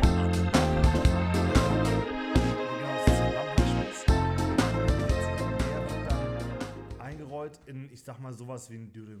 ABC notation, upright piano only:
X:1
M:4/4
L:1/16
Q:"Swing" 1/4=118
K:Fdor
V:1 name="Upright piano"
[=A,CEF=A]3 z [A,CEFc]2 z [A,CEFc]2 z [A,CEFG]2 z [A,CEFA]2 z | z2 [B,,B,CEFA]2 z4 [B,CEFA]2 z2 [B,CEFB]2 z2 | [=A,CEF=A] z [A,CEFA]2 z [A,CEFA]2 z [A,CEFc] z [A,CEFc]2 z [A,CEFc]2 z | [B,CEFA] z [B,CEFB]2 z [B,CEFG]2 z [B,CEFG] z [B,CEFA]2 z [B,CEFA]2 z |]
V:2 name="Upright piano" clef=bass
z16 | z16 | z16 | B,,6 z8 z2 |]